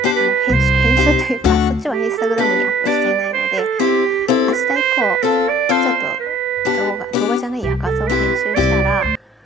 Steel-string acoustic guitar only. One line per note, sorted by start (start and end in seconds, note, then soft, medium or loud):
0.04 0.25 B3 medium
0.04 0.26 D4 medium
0.04 0.26 G4 medium
0.97 1.19 C4 medium
0.97 1.19 D#4 medium
0.97 1.20 G4 medium
1.44 1.67 A3 medium
1.44 1.67 D4 medium
1.44 1.67 F#4 medium
2.38 2.61 B3 medium
2.38 2.61 D4 soft
2.38 2.62 G4 medium
2.85 3.09 B3 medium
2.85 3.09 D4 medium
2.85 3.09 G4 medium
3.79 4.03 C4 medium
3.79 4.03 E4 medium
3.79 4.04 G4 medium
4.28 4.51 C4 medium
4.28 4.51 E4 medium
4.28 4.52 G4 medium
5.23 5.45 C4 medium
5.23 5.46 F4 medium
5.23 5.46 A4 medium
5.69 5.92 C4 medium
5.69 5.92 F4 medium
5.69 5.92 A4 medium
6.65 6.88 B3 medium
6.65 6.88 D4 medium
6.65 6.88 G4 medium
7.13 7.36 B3 medium
7.13 7.36 D4 medium
7.13 7.37 G4 medium
8.10 8.32 C4 medium
8.10 8.32 E4 soft
8.10 8.33 G4 medium
8.56 8.79 C4 medium
8.56 8.79 E4 medium
8.56 8.79 G4 medium